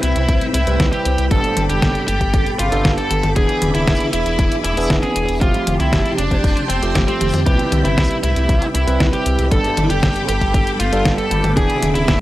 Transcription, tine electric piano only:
0, 0, Header, 1, 2, 480
1, 0, Start_track
1, 0, Key_signature, 0, "major"
1, 0, Tempo, 512821
1, 1227, Time_signature, 4, 2, 24, 8
1, 11415, End_track
2, 0, Start_track
2, 0, Title_t, "Tine electric piano"
2, 0, Program_c, 0, 4
2, 0, Note_on_c, 0, 48, 82
2, 0, Note_on_c, 0, 55, 77
2, 0, Note_on_c, 0, 60, 74
2, 0, Note_on_c, 0, 64, 73
2, 0, Note_on_c, 0, 71, 91
2, 598, Note_off_c, 0, 48, 0
2, 598, Note_off_c, 0, 55, 0
2, 598, Note_off_c, 0, 60, 0
2, 598, Note_off_c, 0, 64, 0
2, 598, Note_off_c, 0, 71, 0
2, 628, Note_on_c, 0, 48, 90
2, 628, Note_on_c, 0, 55, 80
2, 628, Note_on_c, 0, 60, 80
2, 628, Note_on_c, 0, 64, 80
2, 628, Note_on_c, 0, 71, 93
2, 1199, Note_off_c, 0, 48, 0
2, 1199, Note_off_c, 0, 55, 0
2, 1199, Note_off_c, 0, 60, 0
2, 1199, Note_off_c, 0, 64, 0
2, 1199, Note_off_c, 0, 71, 0
2, 1227, Note_on_c, 0, 62, 74
2, 1228, Note_on_c, 0, 43, 83
2, 1228, Note_on_c, 0, 55, 77
2, 1228, Note_on_c, 0, 59, 76
2, 1228, Note_on_c, 0, 69, 92
2, 2519, Note_off_c, 0, 43, 0
2, 2519, Note_off_c, 0, 55, 0
2, 2519, Note_off_c, 0, 59, 0
2, 2519, Note_off_c, 0, 62, 0
2, 2519, Note_off_c, 0, 69, 0
2, 2547, Note_on_c, 0, 43, 84
2, 2547, Note_on_c, 0, 55, 84
2, 2547, Note_on_c, 0, 59, 82
2, 2547, Note_on_c, 0, 62, 77
2, 2547, Note_on_c, 0, 69, 101
2, 3118, Note_off_c, 0, 69, 0
2, 3119, Note_off_c, 0, 43, 0
2, 3119, Note_off_c, 0, 55, 0
2, 3119, Note_off_c, 0, 59, 0
2, 3119, Note_off_c, 0, 62, 0
2, 3147, Note_on_c, 0, 52, 84
2, 3147, Note_on_c, 0, 62, 72
2, 3148, Note_on_c, 0, 59, 78
2, 3148, Note_on_c, 0, 68, 93
2, 4439, Note_off_c, 0, 52, 0
2, 4439, Note_off_c, 0, 59, 0
2, 4439, Note_off_c, 0, 62, 0
2, 4439, Note_off_c, 0, 68, 0
2, 4467, Note_on_c, 0, 62, 80
2, 4468, Note_on_c, 0, 52, 90
2, 4468, Note_on_c, 0, 59, 84
2, 4468, Note_on_c, 0, 68, 102
2, 5039, Note_off_c, 0, 52, 0
2, 5039, Note_off_c, 0, 59, 0
2, 5039, Note_off_c, 0, 62, 0
2, 5039, Note_off_c, 0, 68, 0
2, 5067, Note_on_c, 0, 53, 87
2, 5067, Note_on_c, 0, 57, 73
2, 5067, Note_on_c, 0, 60, 77
2, 5067, Note_on_c, 0, 67, 90
2, 6358, Note_off_c, 0, 53, 0
2, 6358, Note_off_c, 0, 60, 0
2, 6358, Note_off_c, 0, 67, 0
2, 6359, Note_off_c, 0, 57, 0
2, 6387, Note_on_c, 0, 53, 92
2, 6387, Note_on_c, 0, 57, 86
2, 6387, Note_on_c, 0, 60, 80
2, 6387, Note_on_c, 0, 67, 102
2, 6958, Note_off_c, 0, 57, 0
2, 6958, Note_off_c, 0, 67, 0
2, 6959, Note_off_c, 0, 53, 0
2, 6959, Note_off_c, 0, 60, 0
2, 6987, Note_on_c, 0, 48, 84
2, 6987, Note_on_c, 0, 55, 77
2, 6987, Note_on_c, 0, 60, 77
2, 6987, Note_on_c, 0, 64, 80
2, 6987, Note_on_c, 0, 71, 88
2, 8278, Note_off_c, 0, 48, 0
2, 8278, Note_off_c, 0, 55, 0
2, 8278, Note_off_c, 0, 60, 0
2, 8278, Note_off_c, 0, 64, 0
2, 8278, Note_off_c, 0, 71, 0
2, 8306, Note_on_c, 0, 48, 89
2, 8306, Note_on_c, 0, 55, 82
2, 8306, Note_on_c, 0, 60, 84
2, 8306, Note_on_c, 0, 64, 81
2, 8306, Note_on_c, 0, 71, 98
2, 8878, Note_off_c, 0, 48, 0
2, 8878, Note_off_c, 0, 55, 0
2, 8878, Note_off_c, 0, 60, 0
2, 8878, Note_off_c, 0, 64, 0
2, 8878, Note_off_c, 0, 71, 0
2, 8906, Note_on_c, 0, 43, 84
2, 8906, Note_on_c, 0, 62, 77
2, 8906, Note_on_c, 0, 69, 91
2, 8907, Note_on_c, 0, 55, 77
2, 8907, Note_on_c, 0, 59, 77
2, 10198, Note_off_c, 0, 43, 0
2, 10198, Note_off_c, 0, 55, 0
2, 10198, Note_off_c, 0, 59, 0
2, 10198, Note_off_c, 0, 62, 0
2, 10198, Note_off_c, 0, 69, 0
2, 10227, Note_on_c, 0, 43, 91
2, 10227, Note_on_c, 0, 55, 87
2, 10227, Note_on_c, 0, 69, 96
2, 10228, Note_on_c, 0, 59, 80
2, 10228, Note_on_c, 0, 62, 83
2, 10799, Note_off_c, 0, 43, 0
2, 10799, Note_off_c, 0, 55, 0
2, 10799, Note_off_c, 0, 59, 0
2, 10799, Note_off_c, 0, 62, 0
2, 10799, Note_off_c, 0, 69, 0
2, 10827, Note_on_c, 0, 52, 88
2, 10827, Note_on_c, 0, 59, 78
2, 10827, Note_on_c, 0, 62, 79
2, 10827, Note_on_c, 0, 68, 90
2, 11415, Note_off_c, 0, 52, 0
2, 11415, Note_off_c, 0, 59, 0
2, 11415, Note_off_c, 0, 62, 0
2, 11415, Note_off_c, 0, 68, 0
2, 11415, End_track
0, 0, End_of_file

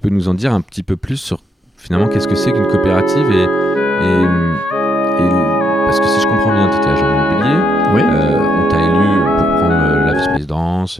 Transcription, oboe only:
0, 0, Header, 1, 2, 480
1, 0, Start_track
1, 0, Key_signature, 4, "minor"
1, 0, Tempo, 928793
1, 1005, Tempo, 900901
1, 1006, Time_signature, 3, 2, 24, 8
1, 1965, Tempo, 975610
1, 2445, Tempo, 890208
1, 3885, Tempo, 972447
1, 4365, Tempo, 881057
1, 5457, End_track
2, 0, Start_track
2, 0, Title_t, "Oboe"
2, 0, Program_c, 0, 68
2, 1003, Note_on_c, 0, 68, 25
2, 1483, Note_on_c, 0, 69, 32
2, 1491, Note_off_c, 0, 68, 0
2, 1729, Note_on_c, 0, 68, 34
2, 1737, Note_off_c, 0, 69, 0
2, 1964, Note_off_c, 0, 68, 0
2, 1967, Note_on_c, 0, 71, 51
2, 2203, Note_on_c, 0, 73, 44
2, 2210, Note_off_c, 0, 71, 0
2, 2440, Note_on_c, 0, 75, 40
2, 2447, Note_off_c, 0, 73, 0
2, 2925, Note_on_c, 0, 73, 42
2, 2933, Note_off_c, 0, 75, 0
2, 3400, Note_on_c, 0, 66, 42
2, 3408, Note_off_c, 0, 73, 0
2, 3898, Note_on_c, 0, 68, 34
2, 3905, Note_off_c, 0, 66, 0
2, 4292, Note_off_c, 0, 68, 0
2, 4377, Note_on_c, 0, 73, 46
2, 4854, Note_on_c, 0, 76, 45
2, 4862, Note_off_c, 0, 73, 0
2, 5085, Note_off_c, 0, 76, 0
2, 5088, Note_on_c, 0, 78, 47
2, 5325, Note_on_c, 0, 80, 41
2, 5333, Note_off_c, 0, 78, 0
2, 5457, Note_off_c, 0, 80, 0
2, 5457, End_track
0, 0, End_of_file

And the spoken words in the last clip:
peux nous en dire un petit peu plus sur finalement qu'est-ce que c'est qu'une coopérative et, et parce que si je comprends bien, tu étais agent immobilier. Oui. Euh, on t'a élu pour prendre euh, la vice-présidence